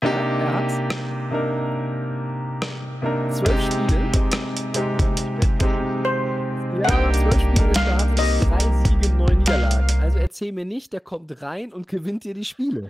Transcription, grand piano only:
X:1
M:4/4
L:1/16
Q:"Swing 16ths" 1/4=70
K:Cm
V:1 name="Grand piano"
[C,B,DEG]4- [C,B,DEG] z [C,B,DEB]6 z2 [C,B,DEB]2 | [C,A,CEG]2 z [C,A,CEG]2 z [C,A,CEG]3 z [C,A,CEG]4- [C,A,CEG] z | [B,DEG]2 z [B,DEB]2 z [B,CEG]6 z4 |]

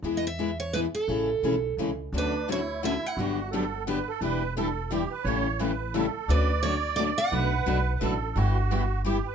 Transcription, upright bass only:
X:1
M:3/4
L:1/8
Q:"Swing" 1/4=173
K:A
V:1 name="Upright bass" clef=bass
E,,6 | A,,,2 B,,,2 C,,2 | [K:D] D,,6 | G,,,6 |
E,,,6 | A,,,6 | D,,6 | B,,,2 B,,,2 A,,,2 |
G,,,6 |]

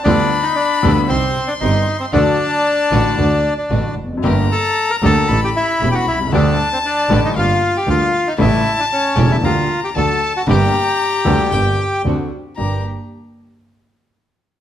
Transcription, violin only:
X:1
M:4/4
L:1/8
Q:1/4=115
K:Gm
V:1 name="Violin"
=b4 c'4 | a6- a z | b4 =b4 | a4 f4 |
a4 b2 a2 | b4 g2 z2 | b z6 z |]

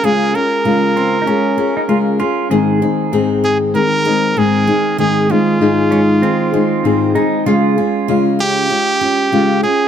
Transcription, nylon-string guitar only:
X:1
M:4/4
L:1/8
Q:"Swing 16ths" 1/4=97
K:Ab
V:1 name="Nylon-string guitar"
[D,A,DFA] [DFA] [D,A,DFA]2 [A,DFA] [DFA] [D,A,DFA] [DFA] | [A,,E,A,CEA] [A,CEA] [A,,E,A,CEA]2 [A,CEA] [A,CEA] [A,,E,A,CEA] [A,CEA] | [A,,E,A,CEA] [A,CEA] [A,,E,A,EA]2 [A,CEA] [A,CEA] [A,,E,A,CEA] [A,CEA] | [D,A,DFA] [DFA] [D,A,DF]2 [A,DF] [DF] [D,A,DF] [DFA] |]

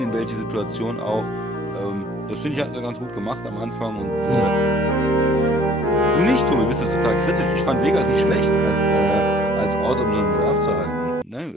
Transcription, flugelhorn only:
X:1
M:4/4
L:1/16
Q:1/4=65
K:Eb
V:1 name="Flugelhorn"
E2 E2 F2 E2 D2 E2 F2 A2 | G4 c2 B G A3 G F4 | G8- G2 A4 _c2 |]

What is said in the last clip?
In welche Situation auch? Ähm, das finde ich, hat sie ganz gut gemacht am Anfang und Mhm. äh, Du nicht, Tobi, bist du total kritisch. Ich fand Vegas nicht schlecht als, äh, als Ort, um so einen Draft zu halten. Ne?